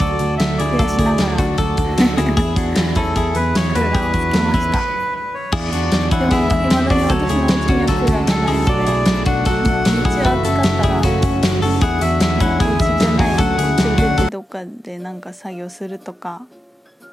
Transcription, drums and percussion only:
0.00 kick medium
0.19 closed hi-hat medium
0.40 snare loud
0.40 closed hi-hat medium
0.60 closed hi-hat medium
0.79 kick loud
0.79 closed hi-hat medium
0.99 kick medium
0.99 closed hi-hat medium
1.18 snare loud
1.18 closed hi-hat medium
1.38 kick medium
1.38 closed hi-hat medium
1.58 kick medium
1.58 closed hi-hat medium
1.77 kick medium
1.77 closed hi-hat medium
1.98 snare loud
1.98 closed hi-hat loud
2.18 closed hi-hat medium
2.37 kick medium
2.37 closed hi-hat medium
2.56 kick medium
2.56 closed hi-hat medium
2.76 snare loud
2.76 closed hi-hat medium
2.95 kick medium
2.95 closed hi-hat medium
3.16 kick medium
3.16 closed hi-hat medium
3.35 closed hi-hat medium
3.55 snare loud
3.55 closed hi-hat medium
3.75 closed hi-hat medium
3.95 kick loud
3.95 closed hi-hat medium
4.14 kick medium
4.14 closed hi-hat medium
4.34 snare loud
4.34 closed hi-hat medium
4.54 kick medium
4.54 closed hi-hat medium
4.74 kick medium
4.74 crash medium
5.52 kick loud
5.52 crash loud
5.73 closed hi-hat medium
5.92 snare loud
5.92 closed hi-hat medium
6.11 kick loud
6.11 closed hi-hat medium
6.31 kick medium
6.31 snare soft
6.31 closed hi-hat medium
6.50 kick loud
6.50 closed hi-hat medium
6.70 snare loud
6.70 closed hi-hat loud
6.90 kick medium
6.90 open hi-hat medium
7.10 kick loud
7.10 closed hi-hat medium
7.29 closed hi-hat medium
7.48 snare loud
7.48 closed hi-hat medium
7.68 kick medium
7.68 closed hi-hat medium
7.88 kick medium
7.88 snare soft
7.88 closed hi-hat medium
8.07 kick loud
8.07 closed hi-hat medium
8.27 snare loud
8.27 closed hi-hat loud
8.47 open hi-hat medium
8.67 kick loud
8.67 closed hi-hat medium
8.87 closed hi-hat medium
9.06 snare loud
9.06 closed hi-hat medium
9.26 kick loud
9.26 closed hi-hat medium
9.45 kick medium
9.45 snare soft
9.45 closed hi-hat medium
9.65 kick medium
9.65 closed hi-hat medium
9.85 snare loud
9.85 closed hi-hat medium
10.05 kick medium
10.05 open hi-hat medium
10.24 kick loud
10.24 closed hi-hat medium
10.45 closed hi-hat medium
10.63 snare loud
10.63 closed hi-hat medium
10.83 kick loud
10.83 closed hi-hat medium
11.03 kick medium
11.03 snare soft
11.03 closed hi-hat medium
11.22 kick loud
11.22 closed hi-hat medium
11.43 snare loud
11.43 closed hi-hat medium
11.62 open hi-hat medium
11.81 kick loud
11.81 closed hi-hat medium
12.01 closed hi-hat medium
12.20 snare loud
12.20 closed hi-hat medium
12.40 kick medium
12.40 closed hi-hat medium
12.60 kick medium
12.60 snare soft
12.60 closed hi-hat medium
12.79 kick medium
12.79 closed hi-hat medium
13.00 snare loud
13.00 closed hi-hat medium
13.19 kick medium
13.19 open hi-hat medium
13.38 kick loud
13.38 closed hi-hat medium
13.59 closed hi-hat medium
13.78 snare loud
13.78 closed hi-hat loud
13.98 kick loud
13.98 closed hi-hat medium
14.18 kick medium
14.18 snare soft
14.18 closed hi-hat medium

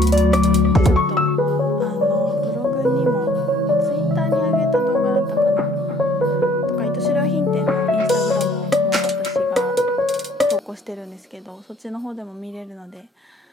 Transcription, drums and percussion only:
0.02 closed hi-hat medium
0.07 closed hi-hat medium
0.12 closed hi-hat medium
0.18 closed hi-hat medium
0.33 cross-stick loud
0.33 closed hi-hat medium
0.43 closed hi-hat medium
0.54 closed hi-hat medium
0.75 kick loud
0.86 kick loud
0.86 closed hi-hat medium
1.38 closed hi-hat medium
1.69 closed hi-hat medium
2.01 closed hi-hat medium
2.22 closed hi-hat soft
2.27 closed hi-hat medium
2.32 closed hi-hat medium
2.38 closed hi-hat medium
2.53 closed hi-hat medium
2.85 closed hi-hat medium
3.06 closed hi-hat medium
3.37 closed hi-hat medium
3.43 closed hi-hat medium
3.48 closed hi-hat medium
3.53 closed hi-hat medium
3.69 closed hi-hat medium
3.79 closed hi-hat medium
3.90 closed hi-hat medium
4.21 closed hi-hat medium
4.74 closed hi-hat medium
5.05 closed hi-hat medium
5.37 closed hi-hat medium
5.58 clap loud
5.58 closed hi-hat soft
5.63 closed hi-hat medium
5.68 closed hi-hat medium
5.73 closed hi-hat medium
5.89 closed hi-hat medium
6.21 closed hi-hat medium
6.42 closed hi-hat medium
6.73 closed hi-hat medium
6.78 closed hi-hat medium
6.84 closed hi-hat medium
6.89 closed hi-hat medium
7.05 closed hi-hat medium
7.15 closed hi-hat medium
7.25 closed hi-hat medium
7.57 closed hi-hat medium
7.67 clap loud
8.09 closed hi-hat medium
8.09 crash loud
8.41 closed hi-hat medium
8.72 cross-stick loud
8.72 closed hi-hat medium
8.93 clap loud
8.93 closed hi-hat soft
8.99 closed hi-hat medium
9.04 closed hi-hat medium
9.09 closed hi-hat medium
9.25 closed hi-hat medium
9.56 cross-stick medium
9.56 closed hi-hat medium
9.77 closed hi-hat medium
10.09 closed hi-hat medium
10.14 closed hi-hat medium
10.19 closed hi-hat medium
10.24 closed hi-hat medium
10.40 cross-stick loud
10.40 closed hi-hat medium
10.50 closed hi-hat medium

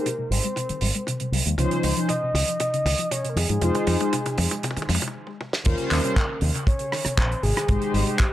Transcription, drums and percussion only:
0.06 closed hi-hat medium
0.06 mid tom medium
0.32 open hi-hat loud
0.43 closed hi-hat medium
0.56 closed hi-hat medium
0.56 mid tom medium
0.69 closed hi-hat medium
0.81 open hi-hat loud
0.95 closed hi-hat medium
1.07 closed hi-hat medium
1.07 mid tom medium
1.20 closed hi-hat soft
1.33 open hi-hat loud
1.46 closed hi-hat medium
1.58 closed hi-hat medium
1.58 mid tom medium
1.71 closed hi-hat soft
1.83 open hi-hat loud
1.83 mid tom medium
1.97 closed hi-hat medium
2.09 closed hi-hat medium
2.09 mid tom medium
2.35 open hi-hat loud
2.35 mid tom medium
2.48 closed hi-hat medium
2.60 closed hi-hat medium
2.60 mid tom medium
2.74 closed hi-hat medium
2.86 open hi-hat loud
2.86 mid tom medium
2.99 closed hi-hat medium
3.11 closed hi-hat medium
3.11 mid tom medium
3.25 closed hi-hat medium
3.37 open hi-hat loud
3.37 mid tom medium
3.49 closed hi-hat medium
3.62 closed hi-hat medium
3.62 mid tom loud
3.75 closed hi-hat medium
3.75 mid tom medium
3.87 open hi-hat loud
3.87 mid tom loud
4.00 closed hi-hat medium
4.00 mid tom medium
4.13 closed hi-hat medium
4.13 mid tom medium
4.26 closed hi-hat soft
4.26 mid tom medium
4.38 open hi-hat loud
4.38 mid tom loud
4.51 closed hi-hat medium
4.51 mid tom medium
4.63 closed hi-hat medium
4.63 mid tom loud
4.71 mid tom loud
4.77 closed hi-hat soft
4.77 mid tom medium
4.82 mid tom medium
4.89 open hi-hat loud
4.89 mid tom loud
4.95 mid tom loud
5.02 closed hi-hat medium
5.02 mid tom medium
5.08 mid tom medium
5.27 high tom soft
5.41 mid tom medium
5.53 snare medium
5.65 kick loud
5.65 closed hi-hat loud
5.65 crash loud
5.78 closed hi-hat medium
5.90 clap medium
5.90 open hi-hat loud
6.04 closed hi-hat medium
6.16 kick loud
6.16 clap loud
6.16 closed hi-hat medium
6.41 open hi-hat loud
6.55 closed hi-hat medium
6.67 kick loud
6.67 closed hi-hat medium
6.79 closed hi-hat medium
6.92 cross-stick medium
6.92 open hi-hat loud
7.05 cross-stick medium
7.05 closed hi-hat medium
7.18 kick loud
7.18 clap loud
7.18 closed hi-hat medium
7.32 closed hi-hat soft
7.43 open hi-hat loud
7.57 cross-stick medium
7.57 closed hi-hat medium
7.69 kick loud
7.69 closed hi-hat medium
7.82 closed hi-hat medium
7.94 open hi-hat loud
8.07 closed hi-hat medium
8.19 kick loud
8.19 clap loud
8.19 closed hi-hat medium

